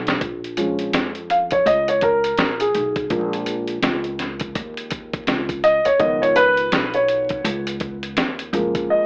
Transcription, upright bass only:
Already playing: B1
0.21 A#1
0.94 F2
1.66 C#2
2.38 A#1
2.75 B1
3.10 A#1
3.83 C#2
4.55 D#2
5.27 C#2
5.86 muted upright bass stroke
6.00 C#2
6.72 B1
7.44 C#2
8.17 D#2
8.53 F#1

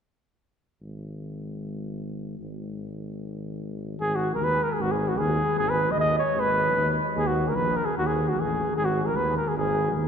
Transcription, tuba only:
0.81 G#1
2.39 G#1
4.00 G#1
4.40 D#2
4.79 G#1
5.19 D#2
5.57 G#1
5.96 D#2
6.36 G#1
6.76 D#2
7.16 D#2
7.57 A#1
7.98 D#2
8.38 A1
8.77 G#1
9.17 D#2
9.56 G#1
9.95 D#2

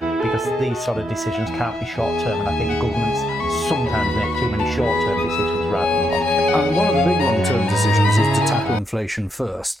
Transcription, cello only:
Already playing: E2
0.44 B2
0.95 E2
1.46 E2
1.95 E2
2.44 D#2
2.93 C#2
3.40 E2
3.88 D#2
4.83 E2
5.77 E2
6.73 F2
7.21 F#2
7.69 G#2
8.18 C#3
8.67 F#2

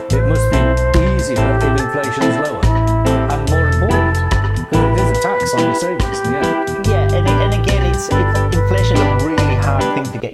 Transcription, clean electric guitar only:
0.52 C4 E4 A4
1.36 C4 E4 A4
1.61 C4 E4 A4
2.21 C4 E4 A4
2.46 muted clean electric guitar stroke
3.05 C4 E4 A4
3.89 E4 G4 B4
4.73 E4 G4 B4
4.98 E4 G4 B4
5.57 E4 G4 B4
6.41 E4 G4 B4
7.26 D4 G4 B4
8.10 D4 G4 B4
8.35 D4 G4 B4
8.94 D4 G4 B4
9.79 D4 G4 B4

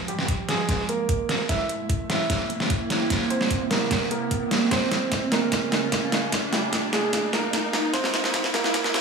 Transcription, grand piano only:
0.08 G3 G4
0.49 G#3 G#4
0.89 A#3 A#4
1.49 E4 E5
2.10 E4 E5
3.30 C4 C5
3.71 A#3 A#4
4.11 A#3 A#4
4.71 C4 C5
5.32 A#3 A#4
6.53 G3 G4
6.93 G#3 G#4
7.33 A#3 A#4
7.93 C4 C5
8.54 A#3 A#4

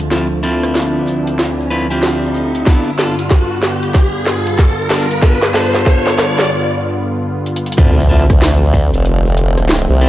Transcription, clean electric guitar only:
0.11 C4 E4 F4 A4
0.43 C4 E4 F4 A4
1.70 C4 E4 F4 B4
1.90 C4 E4 F4 G4
2.66 B3 D4 F4 A4
2.98 B3 D4 F4 A4
4.90 B3 D4 F4 A4
5.22 B3 D4 F4 A4
5.54 B3 D4 F4 A4
7.77 C4 E4 F4 A4
8.09 C4 E4 F4 A4
10.01 C4 E4 F4 A4

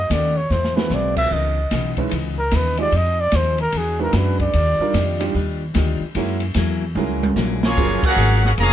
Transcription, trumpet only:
Already playing: D#5
0.12 D5
0.37 C#5
0.52 C5
0.76 B4
0.94 D5
1.17 E5
1.33 D#5
2.39 A#4
2.56 B4
2.81 D5
2.96 D#5
3.20 D5
3.36 C5
3.61 A#4
3.78 G#4
4.02 A#4
4.17 B4
4.41 D5

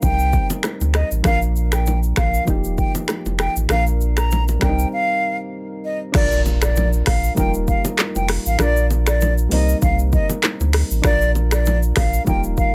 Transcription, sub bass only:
0.03 C2
0.81 D2
1.11 A1
1.25 A#1
2.17 A#1
2.48 D#1
3.25 F1
3.56 A1
3.70 A#1
4.62 C2
6.15 A#1
7.07 A#1
7.37 D#1
8.15 F1
8.46 A1
8.60 A#1
9.51 C2
9.82 C2
10.60 D2
10.91 A1
11.05 A#1
11.97 A#1
12.27 D#1

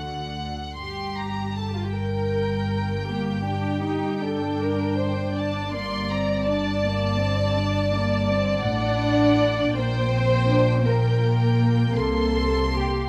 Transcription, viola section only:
Already playing: F#4
3.08 A#3
3.46 D4
3.84 D#4
4.22 D4
5.36 D4
5.75 A#3
6.12 C4
6.49 D4
6.84 A#3
7.21 C4
7.59 D4
7.95 A#3
8.31 C4
8.67 D4
9.77 A#3
10.12 C4
10.48 D4
10.86 A#3

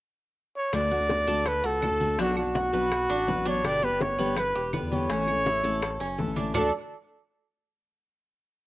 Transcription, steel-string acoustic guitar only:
0.73 D3 A3 D4 F#4
0.91 A3 D4 F#4
1.27 A3 D4 F#4
1.45 muted steel-string acoustic guitar stroke
1.82 D3 A3 D4 F#4
2.00 A3 D4 F#4
2.18 B2 F#3 B3 D4 F#4
2.36 B3 D4 F#4
2.72 F#3 B3 D4 F#4
2.91 muted steel-string acoustic guitar stroke
3.27 F#3 B3 D4 F#4
3.46 F#3 B3 D4 F#4
3.63 B2 D3 G3 B3 G4
3.82 G3 B3 G4
4.18 D3 G3 B3 G4
4.37 muted steel-string acoustic guitar stroke
4.73 D3 G3 B3 G4
4.92 D3 G3 B3 G4
5.10 E3 A3 C#4 E4
5.28 A3 C#4 E4
5.63 A3 C#4 E4
5.83 muted steel-string acoustic guitar stroke
6.18 E3 A3 C#4 E4
6.36 A3 C#4 E4
6.54 D3 A3 D4 F#4

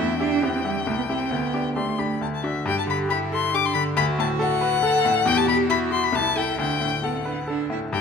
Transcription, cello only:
Already playing: E4
0.20 D4
0.42 C4
0.55 C4
0.65 G3
0.88 A3
0.98 B3
1.09 C4
1.31 B3
1.76 A3
2.65 G4
3.10 E4
3.55 D4
3.97 F#4
4.84 A4
5.26 G4
5.70 F#4
6.14 E4
6.59 D4
7.04 B3
7.16 C4
7.27 D4
7.49 D4
7.71 E4

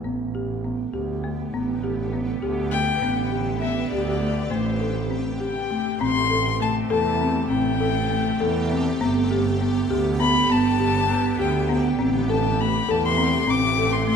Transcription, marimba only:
0.04 B3
0.35 G4
0.65 B3
0.94 G4
1.24 A3
1.54 B3
1.84 G4
2.13 B3
2.42 G4
2.72 A3
3.02 B3
3.32 G4
3.62 B3
3.91 G4
4.21 A3
4.51 A3
4.80 A4
5.10 C4
5.40 G4
5.71 A3
6.01 C4
6.30 A4
6.60 A3
6.90 A4
7.21 C4
7.50 C4
7.80 A4
8.10 A3
8.40 A4
8.71 C4
9.01 B3
9.31 G4
9.61 B3
9.90 G4
10.20 B3
10.50 B3
10.80 G4
11.09 B3
11.39 G4
11.69 B3
11.99 C4
12.29 A4
12.59 A3
12.89 A4
13.17 C4
13.47 C4
13.78 A4
14.08 A3

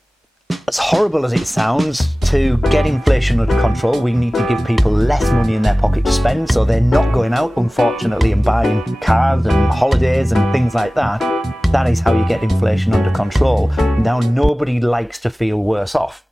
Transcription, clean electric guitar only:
2.65 B3 E4 G4
3.50 B3 E4 G4
4.16 muted clean electric guitar stroke
4.37 B3 E4 G4
5.22 B3 E4 G4
5.45 muted clean electric guitar stroke
6.08 A3 C#4 F#4
6.94 A3 C#4 F#4
7.78 D4 F#4 B4
8.63 D4 F#4 B4
8.86 muted clean electric guitar stroke
9.49 E4 G4 B4
10.35 E4 G4 B4
11.00 muted clean electric guitar stroke
11.20 E4 G4 B4
12.07 E4 G4 B4
12.28 muted clean electric guitar stroke
12.93 A3 C#4 F#4
13.78 A3 C#4 F#4
14.43 muted clean electric guitar stroke

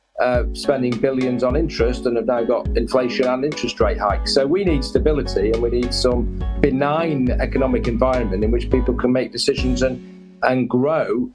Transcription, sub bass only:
4.96 F#1
5.40 G#1
5.83 F#1
6.12 F#1
6.56 G#1
7.27 G#1
7.71 A1
8.13 G#1
8.42 G#1
8.86 A1
9.58 F#1

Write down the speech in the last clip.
uh, spending billions on interest and have now got inflation and interest rate hikes. So we need stability and we need some benign economic environment in which people can make decisions and and grow.